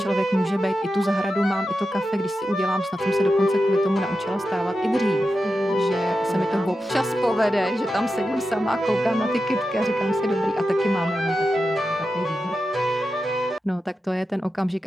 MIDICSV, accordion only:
0, 0, Header, 1, 2, 480
1, 0, Start_track
1, 0, Tempo, 488202
1, 52, Time_signature, 2, 2, 24, 8
1, 13356, End_track
2, 0, Start_track
2, 0, Title_t, "Accordion"
2, 0, Program_c, 0, 21
2, 78, Note_on_c, 0, 71, 109
2, 341, Note_off_c, 0, 71, 0
2, 351, Note_on_c, 0, 69, 87
2, 445, Note_off_c, 0, 69, 0
2, 450, Note_on_c, 0, 67, 92
2, 547, Note_off_c, 0, 67, 0
2, 572, Note_on_c, 0, 69, 99
2, 803, Note_off_c, 0, 69, 0
2, 833, Note_on_c, 0, 67, 102
2, 1036, Note_off_c, 0, 67, 0
2, 1052, Note_on_c, 0, 74, 103
2, 1308, Note_off_c, 0, 74, 0
2, 1318, Note_on_c, 0, 76, 85
2, 1409, Note_off_c, 0, 76, 0
2, 1416, Note_on_c, 0, 78, 94
2, 1502, Note_off_c, 0, 78, 0
2, 1513, Note_on_c, 0, 76, 96
2, 1629, Note_off_c, 0, 76, 0
2, 1651, Note_on_c, 0, 73, 89
2, 1887, Note_off_c, 0, 73, 0
2, 1891, Note_on_c, 0, 71, 80
2, 1989, Note_off_c, 0, 71, 0
2, 2003, Note_on_c, 0, 69, 99
2, 2114, Note_off_c, 0, 69, 0
2, 2129, Note_on_c, 0, 69, 83
2, 2366, Note_off_c, 0, 69, 0
2, 2375, Note_on_c, 0, 71, 78
2, 2471, Note_off_c, 0, 71, 0
2, 2493, Note_on_c, 0, 74, 107
2, 2724, Note_off_c, 0, 74, 0
2, 2746, Note_on_c, 0, 73, 104
2, 2837, Note_off_c, 0, 73, 0
2, 2951, Note_on_c, 0, 71, 106
2, 3219, Note_off_c, 0, 71, 0
2, 3232, Note_on_c, 0, 73, 87
2, 3318, Note_off_c, 0, 73, 0
2, 3328, Note_on_c, 0, 74, 92
2, 3418, Note_off_c, 0, 74, 0
2, 3429, Note_on_c, 0, 71, 87
2, 3696, Note_on_c, 0, 74, 89
2, 3698, Note_off_c, 0, 71, 0
2, 3790, Note_off_c, 0, 74, 0
2, 3799, Note_on_c, 0, 73, 74
2, 3904, Note_off_c, 0, 73, 0
2, 3906, Note_on_c, 0, 71, 92
2, 4169, Note_on_c, 0, 69, 81
2, 4177, Note_off_c, 0, 71, 0
2, 4276, Note_off_c, 0, 69, 0
2, 4283, Note_on_c, 0, 67, 82
2, 4377, Note_on_c, 0, 69, 86
2, 4387, Note_off_c, 0, 67, 0
2, 4653, Note_off_c, 0, 69, 0
2, 4661, Note_on_c, 0, 66, 83
2, 4872, Note_off_c, 0, 66, 0
2, 4874, Note_on_c, 0, 71, 96
2, 5139, Note_on_c, 0, 73, 92
2, 5142, Note_off_c, 0, 71, 0
2, 5242, Note_off_c, 0, 73, 0
2, 5256, Note_on_c, 0, 74, 101
2, 5629, Note_off_c, 0, 74, 0
2, 5639, Note_on_c, 0, 71, 88
2, 5825, Note_on_c, 0, 69, 86
2, 5841, Note_off_c, 0, 71, 0
2, 6531, Note_off_c, 0, 69, 0
2, 6788, Note_on_c, 0, 69, 88
2, 7033, Note_off_c, 0, 69, 0
2, 7039, Note_on_c, 0, 71, 85
2, 7152, Note_off_c, 0, 71, 0
2, 7155, Note_on_c, 0, 73, 80
2, 7252, Note_on_c, 0, 69, 86
2, 7263, Note_off_c, 0, 73, 0
2, 7531, Note_off_c, 0, 69, 0
2, 7531, Note_on_c, 0, 71, 92
2, 7626, Note_on_c, 0, 69, 72
2, 7628, Note_off_c, 0, 71, 0
2, 7730, Note_on_c, 0, 67, 101
2, 7739, Note_off_c, 0, 69, 0
2, 7988, Note_on_c, 0, 66, 89
2, 8010, Note_off_c, 0, 67, 0
2, 8093, Note_on_c, 0, 64, 86
2, 8095, Note_off_c, 0, 66, 0
2, 8187, Note_on_c, 0, 66, 77
2, 8213, Note_off_c, 0, 64, 0
2, 8465, Note_on_c, 0, 64, 89
2, 8479, Note_off_c, 0, 66, 0
2, 8669, Note_on_c, 0, 71, 120
2, 8695, Note_off_c, 0, 64, 0
2, 8933, Note_on_c, 0, 73, 92
2, 8960, Note_off_c, 0, 71, 0
2, 9033, Note_on_c, 0, 74, 94
2, 9059, Note_off_c, 0, 73, 0
2, 9119, Note_on_c, 0, 71, 94
2, 9150, Note_off_c, 0, 74, 0
2, 9399, Note_on_c, 0, 74, 97
2, 9425, Note_off_c, 0, 71, 0
2, 9507, Note_on_c, 0, 73, 86
2, 9519, Note_off_c, 0, 74, 0
2, 9623, Note_on_c, 0, 71, 115
2, 9639, Note_off_c, 0, 73, 0
2, 9901, Note_on_c, 0, 69, 78
2, 9916, Note_off_c, 0, 71, 0
2, 10011, Note_off_c, 0, 69, 0
2, 10013, Note_on_c, 0, 67, 87
2, 10119, Note_on_c, 0, 69, 91
2, 10132, Note_off_c, 0, 67, 0
2, 10377, Note_on_c, 0, 67, 83
2, 10403, Note_off_c, 0, 69, 0
2, 10585, Note_on_c, 0, 71, 109
2, 10587, Note_off_c, 0, 67, 0
2, 10833, Note_on_c, 0, 76, 104
2, 10848, Note_off_c, 0, 71, 0
2, 10954, Note_on_c, 0, 79, 100
2, 10968, Note_off_c, 0, 76, 0
2, 11081, Note_off_c, 0, 79, 0
2, 11083, Note_on_c, 0, 78, 119
2, 11341, Note_on_c, 0, 76, 106
2, 11364, Note_off_c, 0, 78, 0
2, 11564, Note_on_c, 0, 74, 108
2, 11570, Note_off_c, 0, 76, 0
2, 11818, Note_on_c, 0, 71, 86
2, 11844, Note_off_c, 0, 74, 0
2, 12042, Note_on_c, 0, 73, 94
2, 12048, Note_off_c, 0, 71, 0
2, 12308, Note_on_c, 0, 74, 86
2, 12322, Note_off_c, 0, 73, 0
2, 12532, Note_off_c, 0, 74, 0
2, 12534, Note_on_c, 0, 71, 115
2, 12797, Note_on_c, 0, 73, 90
2, 12807, Note_off_c, 0, 71, 0
2, 12906, Note_off_c, 0, 73, 0
2, 12906, Note_on_c, 0, 74, 94
2, 13014, Note_off_c, 0, 74, 0
2, 13018, Note_on_c, 0, 71, 99
2, 13262, Note_off_c, 0, 71, 0
2, 13279, Note_on_c, 0, 74, 95
2, 13356, Note_off_c, 0, 74, 0
2, 13356, End_track
0, 0, End_of_file